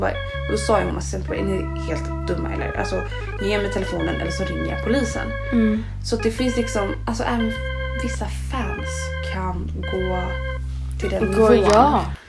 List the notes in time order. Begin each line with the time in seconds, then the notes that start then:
Already playing: F#1
0.14 C#5
0.34 C#2
1.28 D#4
1.36 D2 E4
1.54 C#2
2.59 G#4
2.74 G#1
2.78 G#4
3.11 B4
3.21 G#4
3.27 G4
3.32 G#4
3.39 B4
3.83 B4
3.95 C#2
4.00 C#5
5.15 G#1
5.76 G1
6.19 G#4
6.35 G#1 C5
7.40 C5
7.56 C2
8.61 G#4
8.78 D#2 C5
9.83 C5
9.99 C2
11.02 F#4
11.20 C#2 G#4